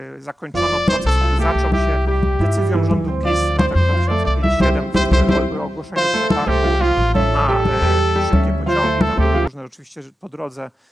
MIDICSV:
0, 0, Header, 1, 5, 480
1, 0, Start_track
1, 0, Key_signature, -1, "major"
1, 0, Tempo, 338409
1, 765, Time_signature, 4, 2, 24, 8
1, 13441, End_track
2, 0, Start_track
2, 0, Title_t, "Trumpet"
2, 0, Program_c, 0, 56
2, 799, Note_on_c, 0, 74, 95
2, 1230, Note_off_c, 0, 74, 0
2, 1264, Note_on_c, 0, 72, 92
2, 1368, Note_off_c, 0, 72, 0
2, 1506, Note_on_c, 0, 69, 86
2, 1943, Note_off_c, 0, 69, 0
2, 1985, Note_on_c, 0, 67, 79
2, 2423, Note_off_c, 0, 67, 0
2, 2456, Note_on_c, 0, 67, 75
2, 2898, Note_off_c, 0, 67, 0
2, 2932, Note_on_c, 0, 67, 71
2, 3833, Note_off_c, 0, 67, 0
2, 4609, Note_on_c, 0, 74, 85
2, 5055, Note_off_c, 0, 74, 0
2, 5081, Note_on_c, 0, 72, 80
2, 5191, Note_off_c, 0, 72, 0
2, 5323, Note_on_c, 0, 72, 82
2, 5784, Note_on_c, 0, 74, 81
2, 5805, Note_off_c, 0, 72, 0
2, 6028, Note_off_c, 0, 74, 0
2, 6037, Note_on_c, 0, 74, 82
2, 6147, Note_off_c, 0, 74, 0
2, 6272, Note_on_c, 0, 76, 90
2, 6504, Note_off_c, 0, 76, 0
2, 6544, Note_on_c, 0, 72, 86
2, 6655, Note_off_c, 0, 72, 0
2, 7030, Note_on_c, 0, 72, 95
2, 7139, Note_off_c, 0, 72, 0
2, 7274, Note_on_c, 0, 72, 84
2, 7382, Note_off_c, 0, 72, 0
2, 7515, Note_on_c, 0, 72, 86
2, 7622, Note_off_c, 0, 72, 0
2, 8464, Note_on_c, 0, 72, 112
2, 8903, Note_off_c, 0, 72, 0
2, 8943, Note_on_c, 0, 69, 96
2, 9184, Note_on_c, 0, 67, 96
2, 9205, Note_off_c, 0, 69, 0
2, 9661, Note_on_c, 0, 65, 94
2, 9683, Note_off_c, 0, 67, 0
2, 10122, Note_off_c, 0, 65, 0
2, 10131, Note_on_c, 0, 69, 89
2, 10575, Note_off_c, 0, 69, 0
2, 10619, Note_on_c, 0, 69, 104
2, 11994, Note_off_c, 0, 69, 0
2, 12303, Note_on_c, 0, 72, 105
2, 12783, Note_on_c, 0, 69, 94
2, 12804, Note_off_c, 0, 72, 0
2, 13012, Note_off_c, 0, 69, 0
2, 13033, Note_on_c, 0, 67, 84
2, 13432, Note_off_c, 0, 67, 0
2, 13441, End_track
3, 0, Start_track
3, 0, Title_t, "Grand piano"
3, 0, Program_c, 1, 0
3, 769, Note_on_c, 1, 53, 66
3, 775, Note_on_c, 1, 65, 64
3, 1161, Note_off_c, 1, 53, 0
3, 1165, Note_off_c, 1, 65, 0
3, 1245, Note_on_c, 1, 72, 61
3, 1249, Note_on_c, 1, 60, 58
3, 1639, Note_off_c, 1, 72, 0
3, 1641, Note_off_c, 1, 60, 0
3, 1719, Note_on_c, 1, 65, 60
3, 1724, Note_on_c, 1, 77, 63
3, 1919, Note_off_c, 1, 65, 0
3, 1922, Note_off_c, 1, 77, 0
3, 1965, Note_on_c, 1, 57, 62
3, 1969, Note_on_c, 1, 69, 60
3, 2359, Note_off_c, 1, 57, 0
3, 2362, Note_off_c, 1, 69, 0
3, 2450, Note_on_c, 1, 64, 62
3, 2453, Note_on_c, 1, 76, 62
3, 2842, Note_off_c, 1, 64, 0
3, 2844, Note_off_c, 1, 76, 0
3, 2938, Note_on_c, 1, 55, 66
3, 2941, Note_on_c, 1, 67, 69
3, 3327, Note_off_c, 1, 55, 0
3, 3329, Note_off_c, 1, 67, 0
3, 3415, Note_on_c, 1, 64, 68
3, 3419, Note_on_c, 1, 76, 68
3, 3609, Note_off_c, 1, 64, 0
3, 3611, Note_off_c, 1, 76, 0
3, 3650, Note_on_c, 1, 55, 63
3, 3652, Note_on_c, 1, 67, 63
3, 3846, Note_off_c, 1, 55, 0
3, 3847, Note_off_c, 1, 67, 0
3, 3892, Note_on_c, 1, 52, 73
3, 3900, Note_on_c, 1, 64, 68
3, 4284, Note_off_c, 1, 52, 0
3, 4289, Note_off_c, 1, 64, 0
3, 4367, Note_on_c, 1, 60, 66
3, 4370, Note_on_c, 1, 72, 63
3, 4565, Note_off_c, 1, 60, 0
3, 4566, Note_off_c, 1, 72, 0
3, 4605, Note_on_c, 1, 53, 72
3, 4612, Note_on_c, 1, 65, 72
3, 5000, Note_off_c, 1, 53, 0
3, 5004, Note_off_c, 1, 65, 0
3, 5086, Note_on_c, 1, 60, 65
3, 5095, Note_on_c, 1, 72, 64
3, 5481, Note_off_c, 1, 60, 0
3, 5486, Note_off_c, 1, 72, 0
3, 5577, Note_on_c, 1, 65, 64
3, 5579, Note_on_c, 1, 77, 60
3, 5771, Note_off_c, 1, 65, 0
3, 5772, Note_off_c, 1, 77, 0
3, 5822, Note_on_c, 1, 57, 62
3, 5825, Note_on_c, 1, 69, 64
3, 6211, Note_off_c, 1, 57, 0
3, 6212, Note_off_c, 1, 69, 0
3, 6300, Note_on_c, 1, 64, 63
3, 6304, Note_on_c, 1, 76, 67
3, 6493, Note_off_c, 1, 64, 0
3, 6495, Note_off_c, 1, 76, 0
3, 6535, Note_on_c, 1, 64, 84
3, 6538, Note_on_c, 1, 60, 88
3, 6539, Note_on_c, 1, 67, 88
3, 6687, Note_off_c, 1, 64, 0
3, 6688, Note_off_c, 1, 60, 0
3, 6689, Note_off_c, 1, 67, 0
3, 7011, Note_on_c, 1, 64, 84
3, 7012, Note_on_c, 1, 60, 83
3, 7012, Note_on_c, 1, 67, 86
3, 7164, Note_off_c, 1, 64, 0
3, 7165, Note_off_c, 1, 60, 0
3, 7165, Note_off_c, 1, 67, 0
3, 7257, Note_on_c, 1, 60, 93
3, 7260, Note_on_c, 1, 64, 89
3, 7261, Note_on_c, 1, 67, 89
3, 7408, Note_off_c, 1, 60, 0
3, 7409, Note_off_c, 1, 64, 0
3, 7410, Note_off_c, 1, 67, 0
3, 7493, Note_on_c, 1, 64, 93
3, 7493, Note_on_c, 1, 67, 88
3, 7495, Note_on_c, 1, 60, 92
3, 7645, Note_off_c, 1, 64, 0
3, 7645, Note_off_c, 1, 67, 0
3, 7647, Note_off_c, 1, 60, 0
3, 8458, Note_on_c, 1, 53, 69
3, 8462, Note_on_c, 1, 65, 68
3, 8470, Note_on_c, 1, 77, 76
3, 8651, Note_off_c, 1, 53, 0
3, 8653, Note_off_c, 1, 65, 0
3, 8658, Note_off_c, 1, 77, 0
3, 8702, Note_on_c, 1, 57, 73
3, 8706, Note_on_c, 1, 69, 78
3, 8708, Note_on_c, 1, 72, 72
3, 9090, Note_off_c, 1, 57, 0
3, 9092, Note_off_c, 1, 69, 0
3, 9094, Note_off_c, 1, 72, 0
3, 9167, Note_on_c, 1, 57, 75
3, 9174, Note_on_c, 1, 69, 76
3, 9175, Note_on_c, 1, 72, 74
3, 9364, Note_off_c, 1, 57, 0
3, 9368, Note_off_c, 1, 69, 0
3, 9369, Note_off_c, 1, 72, 0
3, 9413, Note_on_c, 1, 53, 79
3, 9415, Note_on_c, 1, 77, 76
3, 9418, Note_on_c, 1, 65, 78
3, 9608, Note_off_c, 1, 53, 0
3, 9609, Note_off_c, 1, 77, 0
3, 9611, Note_off_c, 1, 65, 0
3, 9651, Note_on_c, 1, 53, 77
3, 9653, Note_on_c, 1, 65, 82
3, 9659, Note_on_c, 1, 77, 73
3, 10043, Note_off_c, 1, 53, 0
3, 10044, Note_off_c, 1, 65, 0
3, 10048, Note_off_c, 1, 77, 0
3, 10140, Note_on_c, 1, 61, 65
3, 10144, Note_on_c, 1, 73, 66
3, 10149, Note_on_c, 1, 76, 71
3, 10528, Note_off_c, 1, 61, 0
3, 10530, Note_off_c, 1, 73, 0
3, 10533, Note_off_c, 1, 76, 0
3, 10610, Note_on_c, 1, 55, 87
3, 10616, Note_on_c, 1, 79, 89
3, 10619, Note_on_c, 1, 67, 85
3, 11002, Note_off_c, 1, 55, 0
3, 11005, Note_off_c, 1, 79, 0
3, 11007, Note_off_c, 1, 67, 0
3, 11089, Note_on_c, 1, 55, 86
3, 11093, Note_on_c, 1, 67, 83
3, 11095, Note_on_c, 1, 79, 87
3, 11481, Note_off_c, 1, 55, 0
3, 11483, Note_off_c, 1, 67, 0
3, 11484, Note_off_c, 1, 79, 0
3, 11565, Note_on_c, 1, 55, 79
3, 11568, Note_on_c, 1, 67, 79
3, 11573, Note_on_c, 1, 79, 79
3, 11761, Note_off_c, 1, 55, 0
3, 11763, Note_off_c, 1, 67, 0
3, 11766, Note_off_c, 1, 79, 0
3, 11806, Note_on_c, 1, 73, 64
3, 11811, Note_on_c, 1, 61, 68
3, 11814, Note_on_c, 1, 76, 64
3, 12199, Note_off_c, 1, 73, 0
3, 12201, Note_off_c, 1, 61, 0
3, 12203, Note_off_c, 1, 76, 0
3, 12285, Note_on_c, 1, 53, 78
3, 12287, Note_on_c, 1, 65, 76
3, 12294, Note_on_c, 1, 77, 80
3, 12481, Note_off_c, 1, 53, 0
3, 12482, Note_off_c, 1, 65, 0
3, 12486, Note_off_c, 1, 77, 0
3, 12526, Note_on_c, 1, 57, 74
3, 12527, Note_on_c, 1, 69, 76
3, 12537, Note_on_c, 1, 72, 78
3, 12918, Note_off_c, 1, 57, 0
3, 12918, Note_off_c, 1, 69, 0
3, 12924, Note_off_c, 1, 72, 0
3, 13012, Note_on_c, 1, 57, 74
3, 13012, Note_on_c, 1, 69, 73
3, 13012, Note_on_c, 1, 72, 76
3, 13204, Note_off_c, 1, 57, 0
3, 13204, Note_off_c, 1, 69, 0
3, 13204, Note_off_c, 1, 72, 0
3, 13248, Note_on_c, 1, 53, 75
3, 13249, Note_on_c, 1, 65, 79
3, 13256, Note_on_c, 1, 77, 79
3, 13441, Note_off_c, 1, 53, 0
3, 13441, Note_off_c, 1, 65, 0
3, 13441, Note_off_c, 1, 77, 0
3, 13441, End_track
4, 0, Start_track
4, 0, Title_t, "Upright bass"
4, 0, Program_c, 2, 32
4, 766, Note_on_c, 2, 29, 80
4, 1436, Note_off_c, 2, 29, 0
4, 1481, Note_on_c, 2, 36, 79
4, 2153, Note_off_c, 2, 36, 0
4, 2190, Note_on_c, 2, 36, 84
4, 3319, Note_off_c, 2, 36, 0
4, 3393, Note_on_c, 2, 43, 81
4, 4070, Note_off_c, 2, 43, 0
4, 4109, Note_on_c, 2, 38, 85
4, 5239, Note_off_c, 2, 38, 0
4, 5319, Note_on_c, 2, 41, 81
4, 5994, Note_off_c, 2, 41, 0
4, 6045, Note_on_c, 2, 36, 83
4, 6494, Note_off_c, 2, 36, 0
4, 6524, Note_on_c, 2, 36, 92
4, 6705, Note_off_c, 2, 36, 0
4, 7009, Note_on_c, 2, 36, 81
4, 7188, Note_off_c, 2, 36, 0
4, 7245, Note_on_c, 2, 36, 85
4, 7426, Note_off_c, 2, 36, 0
4, 7475, Note_on_c, 2, 36, 81
4, 7661, Note_off_c, 2, 36, 0
4, 9170, Note_on_c, 2, 36, 85
4, 9838, Note_off_c, 2, 36, 0
4, 9883, Note_on_c, 2, 33, 85
4, 11003, Note_off_c, 2, 33, 0
4, 11081, Note_on_c, 2, 40, 81
4, 11752, Note_off_c, 2, 40, 0
4, 11804, Note_on_c, 2, 38, 85
4, 12922, Note_off_c, 2, 38, 0
4, 13012, Note_on_c, 2, 38, 88
4, 13441, Note_off_c, 2, 38, 0
4, 13441, End_track
5, 0, Start_track
5, 0, Title_t, "Drums"
5, 765, Note_on_c, 9, 63, 30
5, 907, Note_off_c, 9, 63, 0
5, 1005, Note_on_c, 9, 63, 29
5, 1147, Note_off_c, 9, 63, 0
5, 1244, Note_on_c, 9, 63, 86
5, 1385, Note_off_c, 9, 63, 0
5, 1486, Note_on_c, 9, 63, 30
5, 1628, Note_off_c, 9, 63, 0
5, 1723, Note_on_c, 9, 63, 35
5, 1865, Note_off_c, 9, 63, 0
5, 1961, Note_on_c, 9, 63, 33
5, 2103, Note_off_c, 9, 63, 0
5, 2199, Note_on_c, 9, 63, 30
5, 2341, Note_off_c, 9, 63, 0
5, 2437, Note_on_c, 9, 63, 64
5, 2579, Note_off_c, 9, 63, 0
5, 2676, Note_on_c, 9, 63, 31
5, 2818, Note_off_c, 9, 63, 0
5, 2916, Note_on_c, 9, 63, 30
5, 3058, Note_off_c, 9, 63, 0
5, 3159, Note_on_c, 9, 63, 52
5, 3301, Note_off_c, 9, 63, 0
5, 3404, Note_on_c, 9, 63, 30
5, 3546, Note_off_c, 9, 63, 0
5, 3643, Note_on_c, 9, 63, 33
5, 3784, Note_off_c, 9, 63, 0
5, 3884, Note_on_c, 9, 63, 31
5, 4026, Note_off_c, 9, 63, 0
5, 4125, Note_on_c, 9, 63, 76
5, 4266, Note_off_c, 9, 63, 0
5, 4370, Note_on_c, 9, 63, 30
5, 4512, Note_off_c, 9, 63, 0
5, 4613, Note_on_c, 9, 63, 30
5, 4754, Note_off_c, 9, 63, 0
5, 4853, Note_on_c, 9, 63, 30
5, 4995, Note_off_c, 9, 63, 0
5, 5097, Note_on_c, 9, 63, 90
5, 5239, Note_off_c, 9, 63, 0
5, 5335, Note_on_c, 9, 63, 29
5, 5477, Note_off_c, 9, 63, 0
5, 5571, Note_on_c, 9, 63, 34
5, 5713, Note_off_c, 9, 63, 0
5, 5816, Note_on_c, 9, 63, 30
5, 5958, Note_off_c, 9, 63, 0
5, 6050, Note_on_c, 9, 63, 31
5, 6192, Note_off_c, 9, 63, 0
5, 6294, Note_on_c, 9, 63, 66
5, 6436, Note_off_c, 9, 63, 0
5, 6525, Note_on_c, 9, 63, 84
5, 6667, Note_off_c, 9, 63, 0
5, 7014, Note_on_c, 9, 63, 91
5, 7156, Note_off_c, 9, 63, 0
5, 7254, Note_on_c, 9, 63, 85
5, 7396, Note_off_c, 9, 63, 0
5, 7500, Note_on_c, 9, 63, 95
5, 7642, Note_off_c, 9, 63, 0
5, 8467, Note_on_c, 9, 63, 30
5, 8609, Note_off_c, 9, 63, 0
5, 8703, Note_on_c, 9, 63, 30
5, 8845, Note_off_c, 9, 63, 0
5, 8941, Note_on_c, 9, 63, 92
5, 9083, Note_off_c, 9, 63, 0
5, 9187, Note_on_c, 9, 63, 32
5, 9329, Note_off_c, 9, 63, 0
5, 9427, Note_on_c, 9, 63, 34
5, 9569, Note_off_c, 9, 63, 0
5, 9659, Note_on_c, 9, 63, 33
5, 9801, Note_off_c, 9, 63, 0
5, 9904, Note_on_c, 9, 63, 33
5, 10046, Note_off_c, 9, 63, 0
5, 10140, Note_on_c, 9, 63, 69
5, 10282, Note_off_c, 9, 63, 0
5, 10379, Note_on_c, 9, 63, 34
5, 10521, Note_off_c, 9, 63, 0
5, 10612, Note_on_c, 9, 63, 32
5, 10754, Note_off_c, 9, 63, 0
5, 10855, Note_on_c, 9, 63, 56
5, 10997, Note_off_c, 9, 63, 0
5, 11095, Note_on_c, 9, 63, 34
5, 11236, Note_off_c, 9, 63, 0
5, 11332, Note_on_c, 9, 63, 34
5, 11474, Note_off_c, 9, 63, 0
5, 11575, Note_on_c, 9, 63, 31
5, 11717, Note_off_c, 9, 63, 0
5, 11814, Note_on_c, 9, 63, 80
5, 11956, Note_off_c, 9, 63, 0
5, 12052, Note_on_c, 9, 63, 31
5, 12194, Note_off_c, 9, 63, 0
5, 12300, Note_on_c, 9, 63, 34
5, 12442, Note_off_c, 9, 63, 0
5, 12538, Note_on_c, 9, 63, 32
5, 12680, Note_off_c, 9, 63, 0
5, 12777, Note_on_c, 9, 63, 89
5, 12918, Note_off_c, 9, 63, 0
5, 13012, Note_on_c, 9, 63, 33
5, 13154, Note_off_c, 9, 63, 0
5, 13256, Note_on_c, 9, 63, 34
5, 13397, Note_off_c, 9, 63, 0
5, 13441, End_track
0, 0, End_of_file